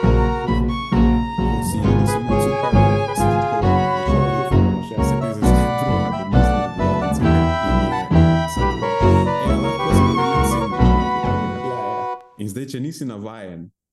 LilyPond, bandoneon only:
\new Staff \with { instrumentName = "Bandoneon" } { \time 4/4 \key b \minor \tempo 4 = 134 <fis' ais'>4 r2. | r8 <gis' b'>8 <gis' cis''>8. <b' dis''>16 <gis' cis''>8. <gis' b'>16 <eis' gis'>4 | <fis' cis''>2 r4 <ais' cis''>8 <cis'' e''>8 | <d'' fis''>4. <e'' g''>8 <d'' fis''>8. r16 <b' e''>8 <d'' fis''>8 |
<e'' g''>4. <fis'' a''>8 <e'' g''>8. r16 <g' b'>8 <ais' cis''>8~ | <ais' cis''>8 <b' d''>8 \tuplet 3/2 { <cis'' e''>8 <ais' cis''>8 <g' b'>8~ } <g' b'>8 <fis' ais'>8. <b' d''>16 <ais' cis''>16 <fis' b'>16~ | <fis' b'>2. r4 | }